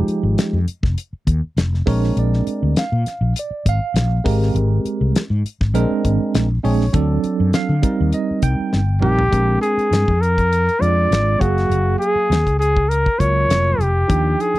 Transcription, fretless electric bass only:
0.08 muted fretless electric bass stroke
0.23 G#1
0.53 F2
0.68 muted fretless electric bass stroke
0.83 F1
1.13 muted fretless electric bass stroke
1.27 D#2
1.44 muted fretless electric bass stroke
1.56 F1
1.87 A#1
2.17 A#1
2.47 muted fretless electric bass stroke
2.63 D2
2.92 A#2
3.06 muted fretless electric bass stroke
3.21 A#1
3.51 muted fretless electric bass stroke
3.65 G#1
3.80 muted fretless electric bass stroke
3.94 A#1
4.25 G#1
4.55 G#1
4.85 muted fretless electric bass stroke
5.01 C2
5.30 G#2
5.45 muted fretless electric bass stroke
5.61 G#1
5.74 A#1
6.04 G#1
6.21 muted fretless electric bass stroke
6.35 A#1
6.64 A#1
6.94 D2
7.24 muted fretless electric bass stroke
7.40 F#2
7.69 D3
8.01 D#2
8.31 muted fretless electric bass stroke
8.43 C2
8.59 muted fretless electric bass stroke
8.74 G1
9.03 A#1
9.32 A#1
9.77 muted fretless electric bass stroke
9.91 G2
10.08 F2
10.81 F2
11.11 G#1
11.41 F#1
11.70 F#1
12.15 muted fretless electric bass stroke
12.30 D#2
12.47 C#2
13.20 C#2
13.49 F1
13.78 F1
14.10 D#2
14.54 muted fretless electric bass stroke

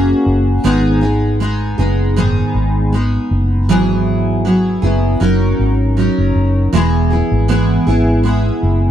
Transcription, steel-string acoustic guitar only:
Already playing: A#3 C#4 F#4 G#4
0.64 G#2 D#3 G#3 B3 D#4 G#4
1.01 G#3 B3 D#4 G#4
1.40 G#3 B3 D#4 G#4
1.78 G#3 B3 D#4 G#4
2.16 G#2 D#3 G#3 B3 D#4 G#4
2.92 G#3 B3 D#4 G#4
3.69 G#2 E3 F#3 B3 E4 G#4
4.45 F#3 B3 E4 G#4
4.82 F#3 B3 E4 G#4
5.20 F#3 C#4 D#4 A#4
5.97 F#3 C#4 D#4 A#4
6.73 E3 G#3 B3 E4 G#4
7.10 B3 E4 G#4
7.48 E3 G#3 B3 E4 G#4
7.87 B3 E4 G#4
8.23 G#3 B3 E4 G#4

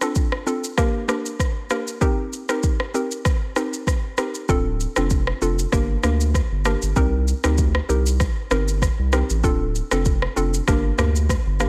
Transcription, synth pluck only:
0.02 C4 D4 F4 A4
0.47 C4 D4 F4 A4
0.77 A#3 D4 G4 A#4
1.08 A#3 D4 G4 A#4
1.70 A#3 D4 G4 A#4
2.01 C4 D#4 G4 A#4
2.49 C4 D#4 G4 A#4
2.94 C4 D#4 G4 A#4
3.56 C4 D#4 G4 A#4
4.18 C4 D#4 G4 A#4
4.49 C4 D4 F4 A4
4.97 C4 D4 F4 A4
5.42 C4 D4 F4 A4
5.72 A#3 D4 G4 A#4
6.03 A#3 D4 G4 A#4
6.65 A#3 D4 G4 A#4
6.96 C4 D#4 G4 A#4
7.44 C4 D#4 G4 A#4
7.89 C4 D#4 G4 A#4
8.51 C4 D#4 G4 A#4
9.13 C4 D#4 G4 A#4
9.43 C4 D4 F4 A4
9.92 C4 D4 F4 A4
10.36 C4 D4 F4 A4
10.68 A#3 D4 G4 A#4
10.98 A#3 D4 G4 A#4
11.60 A#3 D4 G4 A#4

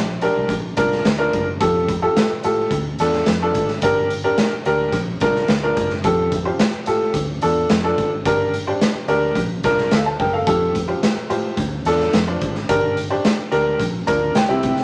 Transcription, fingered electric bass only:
Already playing: A#1
0.37 C2
0.49 A#1
0.78 C2
1.06 D2
1.34 F#1
1.61 F2
2.32 muted fingered electric bass stroke
2.45 A2
2.71 D2
3.00 E2
3.28 F2
3.55 G#1
3.83 G1
4.53 muted fingered electric bass stroke
4.66 D2
4.93 A#1
5.22 C2
5.49 D2
5.77 F#1
6.04 F2
6.74 muted fingered electric bass stroke
6.88 A2
7.15 D2
7.43 E2
7.70 F2
7.99 G#1
8.26 G1
8.95 muted fingered electric bass stroke
9.08 D2
9.36 A#1
9.65 C2
9.92 D2
10.20 F#1
10.47 F2
11.17 muted fingered electric bass stroke
11.30 A2
11.58 D2
11.85 E2
12.13 F2
12.42 G#1
12.70 G1
13.39 muted fingered electric bass stroke
13.52 D2
13.80 A#1
14.09 D2
14.35 C2
14.49 C2
14.64 C3

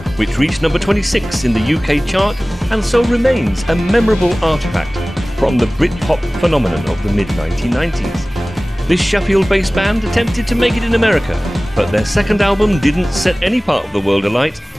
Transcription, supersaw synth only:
1.24 F3 C4 F4
1.55 F3 C4 F4
2.94 F3 C4 F4
3.25 F3 C4 F4
3.79 F3 C4 F4
4.00 F3 C4 F4
4.64 F3 C4 F4
4.95 F3 C4 F4
6.34 F3 C4 F4
6.66 F3 C4 F4
8.04 F3 C4 F4
8.36 F3 C4 F4
9.75 F3 C4 F4
10.06 F3 C4 F4
10.60 F3 C4 F4
11.45 F3 C4 F4
11.76 F3 C4 F4
13.15 F3 C4 F4

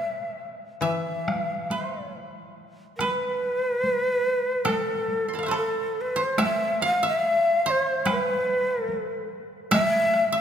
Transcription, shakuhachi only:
Already playing: E5
0.85 E5
2.97 B4
4.65 A4
5.57 A4
6.01 B4
6.24 C5
6.43 E5
6.86 F5
7.08 E5
7.70 C5
8.11 B4
8.72 A#4
8.87 A4
9.73 E5

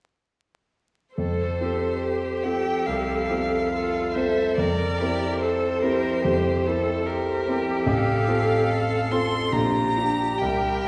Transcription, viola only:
1.18 A4
2.03 G4
2.45 A4
3.72 A4
4.15 C5
4.59 A#4
5.42 A4
5.82 G4
6.24 G4
6.67 A4
7.06 A#4
7.87 A4
9.53 G4
10.42 A#4

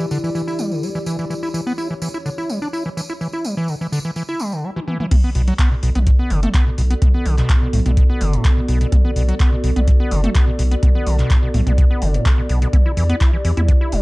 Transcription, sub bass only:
5.35 B1
5.83 B1
5.95 B1
6.30 F#1
6.78 B1
7.26 B1
7.73 B1
7.86 B1
8.21 F#1
8.68 B1
9.16 B1
9.64 B1
9.76 B1
10.11 F#1
10.59 B1
11.06 B1
11.54 B1
11.67 B1
12.02 F#1
12.49 B1
12.97 E2
13.45 E2
13.57 E2
13.92 E1

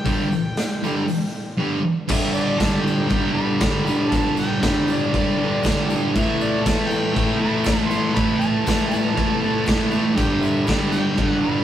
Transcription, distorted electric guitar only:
0.05 G2 D3 G3
0.83 G2 D3 G3
1.57 G2 D3 G3
2.08 G2 D3
2.12 G3
2.59 G2 D3
2.63 G3
3.08 G2 D3
3.12 G3
3.34 G3
3.39 D3
3.60 G2 D3 G3
3.84 G3
3.89 D3
4.10 G2 D3
4.15 G3
4.60 G2 D3
4.64 G3
5.13 G2 D3
5.17 G3
5.38 G3
5.43 D3
5.64 G2 D3
5.69 G3
5.90 G3
5.95 D3
6.14 A2 E3
6.19 A3
6.64 A2 E3 A3
7.14 A2 E3
7.19 A3
7.40 A3
7.45 E3
7.65 A2 E3 A3
7.89 A3
7.94 E3
8.14 A2 E3
8.19 A3
8.65 A2 E3
8.70 A3
9.14 A2 E3
9.18 A3
9.41 A3
9.45 E3
9.65 A2 E3
9.69 A3
9.90 A3
9.95 E3
10.14 G2 D3
10.18 G3
10.65 G2 D3
10.70 G3
11.17 G2 D3
11.22 G3
11.43 G3
11.48 D3

